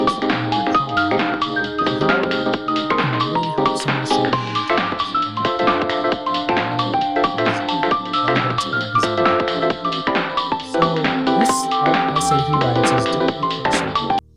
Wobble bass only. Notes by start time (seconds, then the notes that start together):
0.07 C2
0.22 F1
0.52 C2
0.75 F1
1.11 F1
1.78 F1
2.01 C2
2.31 F1
2.91 F1
3.66 F1
3.80 F1
4.25 F2
4.33 D1
4.70 D1
5.37 D1
5.59 A1
5.89 D1
6.49 D1
7.24 A1
7.38 D1
7.69 A1
7.91 D1
8.28 D1
8.95 D1
9.17 A1
9.48 A1
10.07 A1
10.82 E2
10.96 A1
11.27 E2
11.49 A1
11.86 A1
12.53 A1
12.75 E1
13.06 A1
13.65 A1
13.95 F1